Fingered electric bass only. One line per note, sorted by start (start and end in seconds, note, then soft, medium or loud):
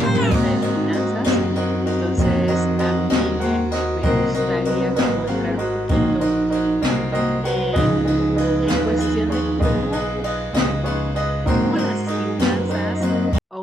0.00 0.29 A#2 loud
0.31 1.22 G#2 medium
1.26 2.16 F#2 medium
2.17 3.08 F2 medium
3.11 4.01 D#2 medium
4.03 4.94 C2 medium
4.97 5.87 G#1 loud
5.89 6.80 A#1 medium
6.82 7.72 C2 medium
7.76 8.66 C#2 medium
8.68 9.58 D#2 medium
9.61 10.51 B1 medium
10.53 11.44 C#2 medium
11.46 12.36 G#2 medium
12.39 13.29 F#2 medium
13.32 13.38 G#2 medium